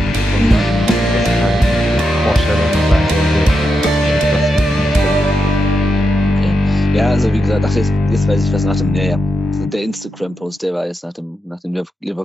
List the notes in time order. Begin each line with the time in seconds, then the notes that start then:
Already playing: G2 D3 G3 A#3 D4
0.12 G1 G2 D3 G3 A#3 D4, ride
0.50 A1 G2 D3 G3 A#3 D4 D5 F5, kick, ride
0.70 muted distorted electric guitar stroke
0.87 A#1 A#2 D3 F3 A#3 D4 D5, snare, ride
0.91 F5
1.06 F3 A#3 D4
1.24 A#1 A#2 D3 F3 A#3 D4 D5 F5, ride
1.43 muted distorted electric guitar stroke
1.60 A#1 A#2 D3 F3 A#3 D4 F4 D5, kick, ride
1.79 F3 A#3 D4
1.98 D#2 D#3 G3 A#3 D#4 F4 D5, ride
2.17 G3 A#3 D#4
2.34 D#2 D#3 G3 A#3 D#4 F4 D5, kick, ride
2.73 D#2 D#3 A#3 D#4 C5, ride
2.91 G3 A#3 D#4, kick
3.09 D#2 D#3 G3 A#3 D#4 C5, ride
3.13 D#3
3.46 D2 D3 F#3 A3 D4 A4 C5, kick, ride
3.66 muted distorted electric guitar stroke
3.83 D2 D3 A3 D4 D5, cross-stick, ride
4.02 F#3 A3 D4
4.20 D2 D3 F#3 A3 D4, ride
4.40 muted distorted electric guitar stroke
4.58 D2 D3 F#3 A3 D4, kick, ride
4.75 F#3 A3 D4
4.94 G1 G2 D3, kick, ride
4.98 G3 A#3 D4 G4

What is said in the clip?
Und mhm. das kein Foreshadowing sein sollte, äh, dass mit ihm nicht verlängert wird. Okay. Ja, also wie gesagt, ach, jetzt, jetzt weiß ich was nach dem, ja, ja, der Instagram-Post, der war jetzt nach dem, nach dem Liverpool.